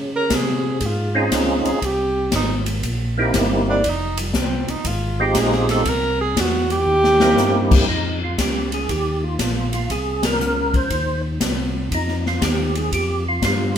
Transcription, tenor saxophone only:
0.16 A#4
0.35 G#4
0.86 F4
1.67 G#4
1.85 G4
2.36 D#4
3.70 D4
3.89 D#4
4.21 G3
4.38 C4
4.70 D#4
4.87 F4
5.21 G4
5.39 G#4
5.71 A4
5.89 A#4
6.21 G#4
6.40 F#4
6.72 G4

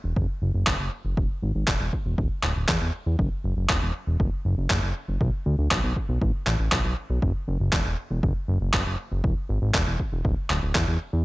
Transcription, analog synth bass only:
0.04 E1
0.16 F#1
0.42 F#1
0.54 F#1
0.67 F#1
0.79 F#1
1.05 F#1
1.17 E1
1.42 G#1
1.55 G#1
1.68 E1
1.80 E1
2.06 E1
2.18 D1
2.43 D1
2.56 D1
2.69 E2
2.81 E2
3.06 E2
3.19 F#1
3.44 F#1
3.57 F#1
3.69 E1
3.82 E1
4.07 E1
4.20 F#1
4.45 F#1
4.58 F#1
4.70 F#1
4.83 F#1
5.08 F#1
5.21 B1
5.46 D2
5.58 D2
5.71 B1
5.84 B1
6.09 B1
6.22 A1
6.47 A1
6.59 A1
6.72 B1
6.84 B1
7.10 B1
7.22 F#1
7.48 F#1
7.60 F#1
7.73 E1
7.85 E1
8.11 E1
8.23 F#1
8.48 F#1
8.61 F#1
8.74 F#1
8.86 F#1
9.12 F#1
9.24 E1
9.49 G#1
9.62 G#1
9.74 E1
9.87 E1
10.12 E1
10.25 D1
10.50 D1
10.63 D1
10.75 E2
10.88 E2
11.13 E2

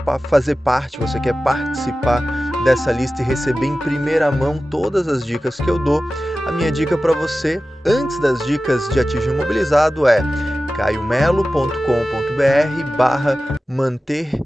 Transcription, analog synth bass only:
Already playing: D2
1.01 D2
2.03 D2
3.31 A1
4.32 D2
5.60 D2
6.62 D2
7.89 A1
8.91 D2
10.19 D2
11.20 D2
12.48 A1
13.50 D2

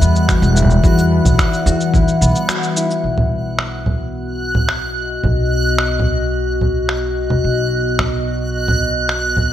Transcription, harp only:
Already playing: E3 A3 E4 F#4
0.01 B3
0.29 F#4
0.56 E4
0.83 E3 F#4
1.11 B3
1.39 E4
1.66 F#4
1.94 E4
2.21 B3
2.49 F#4
2.76 E4

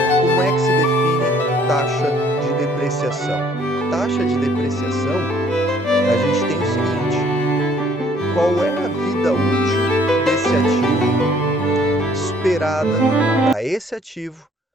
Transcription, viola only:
0.10 A4
0.47 A4
1.22 B4
1.60 G4
1.98 A4
2.38 B4
2.79 B4
3.00 D5
3.10 E5
3.18 F#5
3.39 D5
3.59 B3
4.74 C4
5.12 E4
5.49 E4
5.87 B3
6.24 D4
6.62 E4
7.01 D4
7.40 D4
7.60 E4
7.79 D4
7.99 C4
8.18 E4
8.57 D4
8.95 B3
9.33 C4
9.71 E4
10.45 B3
10.83 D4
11.60 D4
12.01 E4
12.21 F#4
12.41 E4
12.62 D4
12.81 A3
13.00 C4
13.11 D4
13.20 E4
13.39 C4

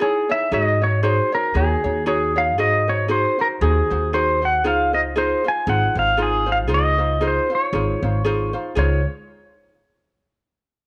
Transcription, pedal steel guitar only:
0.02 G#4
0.32 E5
0.54 D#5
0.84 C#5
1.03 C5
1.35 A#4
1.57 G#4
2.08 G#4
2.38 F5
2.60 D#5
2.89 C#5
3.11 C5
3.41 A#4
3.62 G#4
4.14 C5
4.45 F#5
4.67 F5
4.94 D#5
5.18 C5
5.48 G#5
5.69 F#5
5.99 F5
6.22 G#4
6.52 F5
6.74 D#5
7.28 C5
7.55 C#5
8.79 C#5

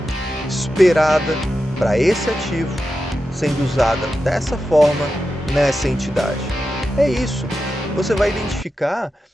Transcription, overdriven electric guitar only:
0.09 C3 G3 C4
0.43 C3 G3
0.76 C3 G3
1.09 C3 G3 C4
1.43 C3 G3
1.76 C3 G3
2.11 C3 G3 C4
2.45 C3 G3
2.78 F2 C3 F3
3.11 F2 C3
3.46 F2 C3
3.79 F2 C3 F3
4.13 F2 C3
4.48 F2 C3
4.81 F2 C3 F3
5.15 F2 C3
5.49 C3 G3 C4
5.83 C3 G3
6.17 C3 G3
6.50 C3 G3 C4
6.83 C3 G3
7.17 C3 G3
7.50 C3 G3 C4
7.84 C3 G3
8.17 F2 C3 F3
8.51 F2 C3

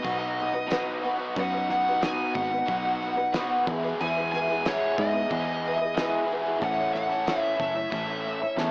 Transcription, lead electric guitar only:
Already playing: D#5
1.40 F#5
1.71 F#5
2.04 G#5
2.35 F#5
4.01 G#5
4.32 G#5
4.67 C#5
4.98 D#5
6.64 F#5
6.94 F#5
7.41 E5
7.61 E5

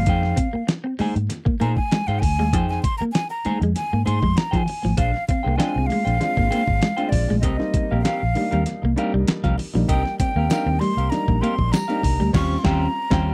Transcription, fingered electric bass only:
0.07 F2
0.54 muted fingered electric bass stroke
1.00 muted fingered electric bass stroke
1.16 G#2
1.47 muted fingered electric bass stroke
1.61 A#2
2.08 G#2
2.22 D2
2.39 D#2
2.53 F2
3.01 muted fingered electric bass stroke
3.46 muted fingered electric bass stroke
3.61 F2
3.93 G#2
4.07 G#2
4.23 F2
4.53 F3
4.84 G#1
4.98 A#1
5.46 C2
5.76 C2
6.06 A#1
6.37 G#1
6.68 G#1
7.12 A#1
7.31 A#1
7.43 C2
7.92 A#1
8.23 A#1
8.52 D#2
8.84 C2
9.14 C2
9.44 C2
9.75 A#1
9.89 C2
10.36 D#2
10.66 D#2
10.97 C2
11.28 A#1
11.59 A#1
12.04 C2
12.20 D2
12.34 D#2
12.65 D#2
13.12 D#2

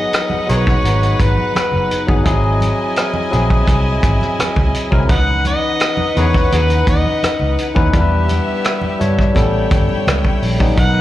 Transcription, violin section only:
Already playing: D#4 B4 F#5
2.26 E4 D#5 G#5
5.09 D#4 B4 F#5
7.94 B3 G4 E5
9.36 E4 C#5 G5
10.78 D#4 B4 F#5

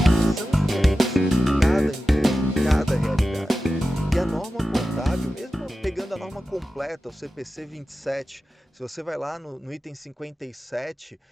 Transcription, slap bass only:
0.06 A1
0.53 G1
0.69 G2
1.16 F#2
1.31 B1
1.46 C#2
1.62 D2
2.09 D2
2.25 C2
2.56 D2
2.87 G1
3.02 G1
3.19 G2
3.65 E2
3.81 F1
3.97 G1
4.12 A1
4.59 A1
4.74 A1
5.06 B1
5.53 A1
5.69 A2
6.16 G#2
6.31 E1
6.46 F#1
6.62 G#1
7.09 G#1
7.25 G#1
7.56 B1
7.87 G1
8.03 G1
8.19 G2
8.66 G1
8.81 G1
8.97 F1

